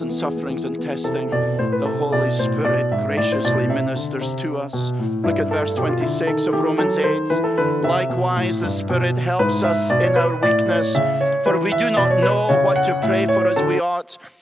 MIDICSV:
0, 0, Header, 1, 2, 480
1, 0, Start_track
1, 0, Key_signature, 0, "minor"
1, 0, Tempo, 539084
1, 941, Time_signature, 4, 2, 24, 8
1, 2362, Tempo, 518583
1, 8590, Key_signature, 3, "major"
1, 12675, End_track
2, 0, Start_track
2, 0, Title_t, "Grand piano"
2, 0, Program_c, 0, 0
2, 0, Note_on_c, 0, 52, 49
2, 0, Note_on_c, 0, 76, 55
2, 82, Note_on_c, 0, 59, 34
2, 141, Control_c, 0, 64, 127
2, 206, Note_on_c, 0, 68, 40
2, 278, Note_off_c, 0, 59, 0
2, 328, Note_on_c, 0, 59, 37
2, 402, Note_off_c, 0, 68, 0
2, 430, Note_off_c, 0, 52, 0
2, 444, Note_on_c, 0, 52, 46
2, 447, Note_off_c, 0, 76, 0
2, 460, Control_c, 0, 64, 0
2, 524, Note_off_c, 0, 59, 0
2, 569, Note_on_c, 0, 68, 33
2, 697, Note_on_c, 0, 59, 36
2, 769, Note_off_c, 0, 68, 0
2, 822, Note_on_c, 0, 68, 39
2, 893, Note_off_c, 0, 59, 0
2, 923, Note_off_c, 0, 52, 0
2, 928, Note_on_c, 0, 69, 71
2, 931, Note_on_c, 0, 48, 58
2, 933, Note_on_c, 0, 64, 41
2, 942, Note_off_c, 0, 68, 0
2, 1119, Control_c, 0, 64, 127
2, 1163, Note_off_c, 0, 48, 0
2, 1173, Note_off_c, 0, 69, 0
2, 1174, Note_on_c, 0, 47, 59
2, 1177, Note_on_c, 0, 74, 73
2, 1403, Note_off_c, 0, 47, 0
2, 1414, Note_on_c, 0, 72, 65
2, 1416, Note_off_c, 0, 74, 0
2, 1416, Note_on_c, 0, 45, 54
2, 1431, Control_c, 0, 64, 0
2, 1535, Note_off_c, 0, 72, 0
2, 1535, Note_on_c, 0, 71, 64
2, 1643, Note_off_c, 0, 45, 0
2, 1650, Note_on_c, 0, 69, 64
2, 1655, Note_off_c, 0, 71, 0
2, 1657, Note_on_c, 0, 48, 53
2, 1853, Note_off_c, 0, 64, 0
2, 1882, Note_off_c, 0, 48, 0
2, 1890, Note_off_c, 0, 69, 0
2, 1892, Note_on_c, 0, 74, 80
2, 1895, Note_on_c, 0, 47, 60
2, 1896, Note_on_c, 0, 64, 39
2, 2074, Control_c, 0, 64, 127
2, 2117, Note_off_c, 0, 47, 0
2, 2127, Note_off_c, 0, 74, 0
2, 2128, Note_on_c, 0, 45, 59
2, 2130, Note_on_c, 0, 72, 69
2, 2350, Note_off_c, 0, 45, 0
2, 2356, Note_on_c, 0, 74, 82
2, 2359, Note_on_c, 0, 47, 60
2, 2363, Note_off_c, 0, 72, 0
2, 2369, Control_c, 0, 64, 0
2, 2591, Note_off_c, 0, 47, 0
2, 2602, Note_off_c, 0, 74, 0
2, 2606, Note_on_c, 0, 44, 53
2, 2607, Note_on_c, 0, 76, 74
2, 2810, Note_off_c, 0, 64, 0
2, 2834, Note_off_c, 0, 44, 0
2, 2844, Note_on_c, 0, 74, 80
2, 2846, Note_off_c, 0, 76, 0
2, 2847, Note_on_c, 0, 64, 38
2, 2849, Note_on_c, 0, 45, 57
2, 2964, Note_off_c, 0, 74, 0
2, 2980, Note_on_c, 0, 72, 67
2, 3026, Control_c, 0, 64, 127
2, 3073, Note_off_c, 0, 45, 0
2, 3091, Note_off_c, 0, 72, 0
2, 3096, Note_on_c, 0, 47, 62
2, 3097, Note_on_c, 0, 74, 76
2, 3316, Note_off_c, 0, 47, 0
2, 3328, Note_off_c, 0, 74, 0
2, 3328, Note_on_c, 0, 76, 71
2, 3333, Control_c, 0, 64, 0
2, 3334, Note_on_c, 0, 48, 55
2, 3555, Note_off_c, 0, 48, 0
2, 3571, Note_on_c, 0, 50, 52
2, 3793, Note_off_c, 0, 50, 0
2, 3804, Note_on_c, 0, 48, 63
2, 4148, Note_off_c, 0, 48, 0
2, 4286, Note_on_c, 0, 47, 62
2, 4513, Note_off_c, 0, 47, 0
2, 4525, Note_off_c, 0, 76, 0
2, 4527, Note_on_c, 0, 45, 57
2, 4730, Note_off_c, 0, 64, 0
2, 4755, Note_on_c, 0, 64, 73
2, 4756, Note_off_c, 0, 45, 0
2, 4756, Note_on_c, 0, 43, 67
2, 4927, Control_c, 0, 64, 127
2, 5003, Note_off_c, 0, 64, 0
2, 5007, Note_on_c, 0, 69, 74
2, 5107, Note_off_c, 0, 43, 0
2, 5246, Note_off_c, 0, 69, 0
2, 5246, Note_on_c, 0, 47, 54
2, 5250, Note_on_c, 0, 67, 62
2, 5255, Control_c, 0, 64, 0
2, 5356, Note_on_c, 0, 65, 66
2, 5366, Note_off_c, 0, 67, 0
2, 5468, Note_off_c, 0, 47, 0
2, 5469, Note_on_c, 0, 64, 68
2, 5470, Note_on_c, 0, 50, 54
2, 5477, Note_off_c, 0, 65, 0
2, 5697, Note_off_c, 0, 50, 0
2, 5708, Note_off_c, 0, 64, 0
2, 5711, Note_on_c, 0, 69, 78
2, 5713, Note_on_c, 0, 63, 37
2, 5715, Note_on_c, 0, 51, 60
2, 5899, Control_c, 0, 64, 127
2, 5939, Note_off_c, 0, 51, 0
2, 5949, Note_off_c, 0, 69, 0
2, 5949, Note_on_c, 0, 67, 73
2, 5954, Note_on_c, 0, 52, 63
2, 6178, Note_off_c, 0, 52, 0
2, 6183, Note_on_c, 0, 69, 84
2, 6186, Note_on_c, 0, 54, 65
2, 6187, Note_off_c, 0, 67, 0
2, 6195, Control_c, 0, 64, 0
2, 6412, Note_off_c, 0, 54, 0
2, 6420, Note_on_c, 0, 72, 80
2, 6422, Note_off_c, 0, 69, 0
2, 6427, Note_on_c, 0, 51, 63
2, 6626, Note_off_c, 0, 63, 0
2, 6653, Note_off_c, 0, 51, 0
2, 6661, Note_off_c, 0, 72, 0
2, 6663, Note_on_c, 0, 71, 77
2, 6665, Note_on_c, 0, 52, 68
2, 6665, Note_on_c, 0, 64, 43
2, 6785, Note_off_c, 0, 71, 0
2, 6791, Note_on_c, 0, 69, 76
2, 6876, Control_c, 0, 64, 127
2, 6898, Note_off_c, 0, 52, 0
2, 6912, Note_off_c, 0, 69, 0
2, 6919, Note_on_c, 0, 71, 81
2, 6921, Note_on_c, 0, 50, 63
2, 7151, Note_off_c, 0, 50, 0
2, 7162, Note_off_c, 0, 71, 0
2, 7164, Control_c, 0, 64, 0
2, 7165, Note_on_c, 0, 76, 87
2, 7166, Note_on_c, 0, 48, 60
2, 7392, Note_off_c, 0, 48, 0
2, 7402, Note_on_c, 0, 47, 55
2, 7629, Note_off_c, 0, 47, 0
2, 7648, Note_on_c, 0, 45, 67
2, 7871, Note_off_c, 0, 45, 0
2, 7898, Note_on_c, 0, 43, 60
2, 8114, Note_off_c, 0, 43, 0
2, 8140, Note_on_c, 0, 47, 72
2, 8356, Note_off_c, 0, 76, 0
2, 8473, Note_off_c, 0, 47, 0
2, 8554, Note_off_c, 0, 64, 0
2, 8599, Note_on_c, 0, 71, 88
2, 8600, Note_on_c, 0, 44, 72
2, 8601, Note_on_c, 0, 64, 43
2, 8756, Control_c, 0, 64, 127
2, 8830, Note_on_c, 0, 76, 91
2, 8833, Note_off_c, 0, 71, 0
2, 8940, Note_off_c, 0, 44, 0
2, 9068, Note_off_c, 0, 76, 0
2, 9068, Note_on_c, 0, 74, 87
2, 9070, Note_on_c, 0, 47, 67
2, 9078, Control_c, 0, 64, 0
2, 9188, Note_off_c, 0, 74, 0
2, 9199, Note_on_c, 0, 73, 80
2, 9308, Note_on_c, 0, 71, 85
2, 9313, Note_off_c, 0, 73, 0
2, 9416, Note_off_c, 0, 47, 0
2, 9518, Note_off_c, 0, 64, 0
2, 9550, Note_off_c, 0, 71, 0
2, 9557, Note_on_c, 0, 74, 101
2, 9560, Note_on_c, 0, 64, 48
2, 9564, Note_on_c, 0, 45, 68
2, 9738, Control_c, 0, 64, 127
2, 9796, Note_off_c, 0, 74, 0
2, 9801, Note_on_c, 0, 73, 70
2, 9907, Note_off_c, 0, 45, 0
2, 10038, Note_off_c, 0, 73, 0
2, 10040, Note_on_c, 0, 76, 97
2, 10041, Note_on_c, 0, 49, 73
2, 10042, Control_c, 0, 64, 0
2, 10275, Note_off_c, 0, 76, 0
2, 10279, Note_on_c, 0, 73, 84
2, 10381, Note_off_c, 0, 49, 0
2, 10477, Note_off_c, 0, 64, 0
2, 10511, Note_on_c, 0, 71, 85
2, 10512, Note_off_c, 0, 73, 0
2, 10513, Note_on_c, 0, 52, 76
2, 10514, Note_on_c, 0, 64, 47
2, 10663, Control_c, 0, 64, 127
2, 10748, Note_off_c, 0, 71, 0
2, 10754, Note_on_c, 0, 76, 95
2, 10856, Note_off_c, 0, 52, 0
2, 10983, Note_on_c, 0, 47, 65
2, 10983, Note_on_c, 0, 74, 92
2, 10991, Note_off_c, 0, 76, 0
2, 11000, Control_c, 0, 64, 0
2, 11106, Note_off_c, 0, 74, 0
2, 11111, Note_on_c, 0, 73, 82
2, 11221, Note_on_c, 0, 71, 81
2, 11230, Note_off_c, 0, 73, 0
2, 11332, Note_off_c, 0, 47, 0
2, 11436, Note_off_c, 0, 64, 0
2, 11463, Note_on_c, 0, 73, 89
2, 11466, Note_off_c, 0, 71, 0
2, 11471, Note_on_c, 0, 64, 46
2, 11473, Note_on_c, 0, 49, 76
2, 11635, Control_c, 0, 64, 127
2, 11709, Note_off_c, 0, 73, 0
2, 11714, Note_on_c, 0, 78, 100
2, 11821, Note_off_c, 0, 49, 0
2, 11956, Note_off_c, 0, 78, 0
2, 11964, Note_on_c, 0, 76, 82
2, 11968, Control_c, 0, 64, 0
2, 11968, Note_on_c, 0, 45, 72
2, 12203, Note_off_c, 0, 76, 0
2, 12203, Note_on_c, 0, 73, 97
2, 12312, Note_off_c, 0, 45, 0
2, 12403, Note_off_c, 0, 64, 0
2, 12442, Note_off_c, 0, 73, 0
2, 12459, Note_on_c, 0, 50, 68
2, 12461, Note_on_c, 0, 69, 91
2, 12463, Note_on_c, 0, 66, 49
2, 12645, Control_c, 0, 64, 127
2, 12675, Note_off_c, 0, 50, 0
2, 12675, Note_off_c, 0, 66, 0
2, 12675, Note_off_c, 0, 69, 0
2, 12675, End_track
0, 0, End_of_file